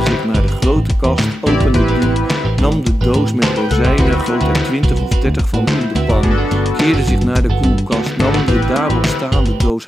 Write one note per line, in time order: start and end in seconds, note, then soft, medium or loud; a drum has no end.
0.00 0.12 A1 loud
0.00 0.22 C4 medium
0.00 0.19 E4 medium
0.00 0.19 G4 medium
0.00 0.19 B4 medium
0.06 muted clean electric guitar stroke soft
0.06 snare loud
0.06 clap medium
0.06 closed hi-hat medium
0.06 high conga medium
0.20 muted clean electric guitar stroke soft
0.34 0.54 G1 medium
0.34 0.49 C4 medium
0.34 0.48 G4 medium
0.34 0.47 B4 medium
0.34 kick medium
0.34 closed hi-hat medium
0.48 0.61 C4 soft
0.48 0.62 G4 medium
0.48 0.63 B4 medium
0.48 closed hi-hat soft
0.62 0.82 C4 medium
0.62 0.76 G4 medium
0.62 0.75 B4 medium
0.62 kick loud
0.62 closed hi-hat medium
0.62 muted conga medium
0.76 0.86 A1 medium
0.76 muted clean electric guitar stroke soft
0.90 muted clean electric guitar stroke soft
0.90 kick medium
0.90 closed hi-hat medium
0.90 muted conga soft
1.04 1.14 E2 medium
1.04 1.20 C4 soft
1.04 1.20 G4 medium
1.04 1.20 B4 medium
1.04 closed hi-hat soft
1.18 1.28 A2 medium
1.18 snare medium
1.18 clap medium
1.18 closed hi-hat medium
1.18 high conga medium
1.32 muted clean electric guitar stroke soft
1.32 closed hi-hat soft
1.46 1.56 A1 medium
1.46 1.64 C4 medium
1.46 1.66 C4 medium
1.46 1.64 E4 medium
1.46 1.64 G4 medium
1.46 1.60 G4 medium
1.46 1.59 B4 medium
1.46 1.64 D5 medium
1.46 closed hi-hat medium
1.46 high conga medium
1.60 1.70 G#1 medium
1.60 muted clean electric guitar stroke soft
1.60 kick medium
1.60 closed hi-hat medium
1.74 1.94 A1 medium
1.74 2.43 C4 medium
1.74 2.43 E4 medium
1.74 2.43 G4 medium
1.74 2.43 B4 loud
1.74 muted clean electric guitar stroke soft
1.74 kick loud
1.74 closed hi-hat medium
1.88 2.01 C4 medium
1.88 2.02 G4 medium
1.88 2.03 B4 medium
1.88 closed hi-hat soft
2.02 2.23 A1 medium
2.02 2.18 C4 medium
2.02 2.17 G4 medium
2.02 2.16 B4 medium
2.02 closed hi-hat medium
2.02 muted conga soft
2.16 muted clean electric guitar stroke soft
2.16 closed hi-hat medium
2.30 muted clean electric guitar stroke soft
2.30 snare loud
2.30 clap medium
2.30 closed hi-hat medium
2.30 high conga medium
2.45 2.60 A1 loud
2.45 2.58 C4 medium
2.45 2.58 G4 medium
2.45 2.59 B4 medium
2.58 2.78 A2 medium
2.58 2.74 C4 medium
2.58 2.73 G4 medium
2.58 2.72 B4 medium
2.58 kick medium
2.58 closed hi-hat medium
2.72 muted clean electric guitar stroke medium
2.72 closed hi-hat soft
2.86 muted clean electric guitar stroke soft
2.86 kick loud
2.86 closed hi-hat medium
2.86 muted conga medium
3.01 3.11 A1 medium
3.01 3.14 C4 medium
3.01 3.14 G4 medium
3.01 3.15 B4 medium
3.14 3.35 A2 medium
3.14 3.30 C4 medium
3.14 3.29 G4 medium
3.14 3.28 B4 medium
3.14 closed hi-hat medium
3.14 muted conga soft
3.14 low conga medium
3.28 muted clean electric guitar stroke soft
3.28 closed hi-hat soft
3.42 3.63 C4 medium
3.42 3.57 G4 medium
3.42 3.56 B4 medium
3.42 3.56 C5 medium
3.42 3.56 A5 medium
3.42 snare loud
3.42 clap medium
3.42 closed hi-hat medium
3.42 high conga medium
3.56 3.70 B4 medium
3.56 3.70 G5 medium
3.56 muted clean electric guitar stroke soft
3.56 closed hi-hat soft
3.71 3.91 C#2 medium
3.71 3.85 A4 medium
3.71 3.84 F#5 medium
3.71 muted clean electric guitar stroke soft
3.71 closed hi-hat medium
3.71 high conga medium
3.85 3.98 C4 soft
3.85 4.00 G4 medium
3.85 4.12 G4 medium
3.85 4.00 C5 medium
3.85 4.12 E5 medium
3.85 kick medium
3.85 closed hi-hat soft
3.98 4.18 D2 medium
3.98 4.67 C4 medium
3.98 4.19 C4 medium
3.98 4.67 E4 medium
3.98 4.68 F#4 medium
3.98 4.13 F#4 medium
3.98 4.68 B4 medium
3.98 4.13 B4 medium
3.98 kick medium
3.98 closed hi-hat medium
4.13 muted clean electric guitar stroke soft
4.13 closed hi-hat soft
4.26 muted clean electric guitar stroke soft
4.26 closed hi-hat medium
4.26 muted conga soft
4.41 4.61 D2 loud
4.41 4.54 C4 soft
4.41 4.54 F#4 medium
4.41 4.55 B4 medium
4.41 closed hi-hat medium
4.55 muted clean electric guitar stroke soft
4.55 snare loud
4.55 clap medium
4.55 closed hi-hat medium
4.55 high conga medium
4.69 muted clean electric guitar stroke soft
4.83 5.03 C2 medium
4.83 4.98 C4 medium
4.83 4.97 F#4 medium
4.83 4.97 B4 medium
4.83 kick medium
4.83 closed hi-hat medium
4.97 5.11 C4 soft
4.97 5.12 F#4 medium
4.97 5.12 B4 medium
4.97 closed hi-hat soft
5.11 5.31 C4 medium
5.11 5.26 F#4 medium
5.11 5.25 B4 medium
5.11 kick loud
5.11 closed hi-hat medium
5.11 muted conga soft
5.26 5.35 D2 medium
5.26 muted clean electric guitar stroke soft
5.39 muted clean electric guitar stroke soft
5.39 kick medium
5.39 closed hi-hat medium
5.39 muted conga soft
5.54 5.63 A2 medium
5.54 5.69 C4 medium
5.54 5.69 F#4 medium
5.54 5.69 B4 medium
5.54 closed hi-hat soft
5.67 5.77 D3 loud
5.67 5.94 E4 medium
5.67 5.94 C5 medium
5.67 snare medium
5.67 clap medium
5.67 closed hi-hat medium
5.67 high conga medium
5.81 muted clean electric guitar stroke soft
5.81 closed hi-hat soft
5.95 6.05 D2 medium
5.95 6.15 C4 medium
5.95 6.09 F#4 medium
5.95 6.08 B4 medium
5.95 6.09 E5 medium
5.95 closed hi-hat medium
5.95 high conga medium
6.09 6.19 F#1 medium
6.09 6.23 F#4 medium
6.09 6.36 D5 medium
6.09 muted clean electric guitar stroke soft
6.09 kick medium
6.09 closed hi-hat medium
6.23 6.43 G1 medium
6.23 6.92 B3 medium
6.23 6.92 D4 medium
6.23 6.92 F#4 medium
6.23 6.30 G#4 medium
6.23 muted clean electric guitar stroke soft
6.23 kick loud
6.23 closed hi-hat medium
6.31 6.95 A4 loud
6.38 6.51 B3 medium
6.38 6.51 F#4 medium
6.38 6.52 A4 medium
6.51 6.71 G1 medium
6.51 6.67 B3 medium
6.51 6.66 F#4 medium
6.51 6.65 A4 medium
6.51 closed hi-hat medium
6.51 muted conga soft
6.66 muted clean electric guitar stroke soft
6.66 closed hi-hat medium
6.79 muted clean electric guitar stroke soft
6.79 snare loud
6.79 clap medium
6.79 closed hi-hat medium
6.79 high conga medium
6.94 7.03 G1 medium
6.94 7.06 B3 medium
6.94 7.07 F#4 medium
6.94 7.07 A4 medium
6.94 closed hi-hat soft
7.07 7.27 G2 medium
7.07 7.23 B3 medium
7.07 7.22 F#4 medium
7.07 7.21 A4 medium
7.07 kick medium
7.07 closed hi-hat medium
7.21 muted clean electric guitar stroke medium
7.21 closed hi-hat soft
7.21 low conga medium
7.35 muted clean electric guitar stroke soft
7.35 kick loud
7.35 closed hi-hat medium
7.35 muted conga medium
7.35 low conga medium
7.49 7.59 G1 medium
7.49 7.62 B3 medium
7.49 7.63 F#4 medium
7.49 7.64 A4 medium
7.63 7.83 G2 medium
7.63 7.79 B3 medium
7.63 7.77 F#4 medium
7.63 7.77 A4 medium
7.63 kick medium
7.63 closed hi-hat medium
7.63 low conga medium
7.78 muted clean electric guitar stroke soft
7.78 closed hi-hat soft
7.91 8.11 B3 medium
7.91 8.05 F#4 medium
7.91 8.04 A4 medium
7.91 snare medium
7.91 closed hi-hat medium
7.91 high conga medium
8.06 muted clean electric guitar stroke soft
8.06 snare medium
8.19 8.39 G#1 medium
8.19 8.37 B3 medium
8.19 8.37 D4 medium
8.19 8.37 F#4 medium
8.19 8.37 A4 loud
8.19 muted clean electric guitar stroke soft
8.19 snare medium
8.19 closed hi-hat medium
8.19 high conga medium
8.34 8.48 B3 soft
8.34 8.48 F#4 soft
8.34 8.48 B4 medium
8.34 snare medium
8.34 closed hi-hat medium
8.48 8.67 A1 loud
8.48 9.16 C4 medium
8.48 8.68 C4 medium
8.48 9.16 E4 medium
8.48 9.16 G4 medium
8.48 8.62 G4 medium
8.48 9.16 B4 loud
8.48 8.61 B4 medium
8.48 kick loud
8.48 closed hi-hat medium
8.62 muted clean electric guitar stroke soft
8.62 closed hi-hat soft
8.76 muted clean electric guitar stroke soft
8.76 closed hi-hat medium
8.76 muted conga soft
8.90 9.09 A1 medium
8.90 9.03 C4 soft
8.90 9.03 G4 medium
8.90 9.03 B4 medium
8.90 closed hi-hat medium
9.04 muted clean electric guitar stroke soft
9.04 snare loud
9.04 clap medium
9.04 closed hi-hat medium
9.04 high conga medium
9.18 muted clean electric guitar stroke soft
9.32 9.51 G1 medium
9.32 9.46 C4 medium
9.32 9.46 G4 medium
9.32 9.45 B4 medium
9.32 kick medium
9.32 closed hi-hat medium
9.46 9.59 C4 soft
9.46 9.59 G4 medium
9.46 9.60 B4 medium
9.46 closed hi-hat soft
9.60 9.70 C4 medium
9.60 9.70 G4 medium
9.60 9.70 B4 medium
9.60 kick loud
9.60 closed hi-hat loud
9.60 muted conga medium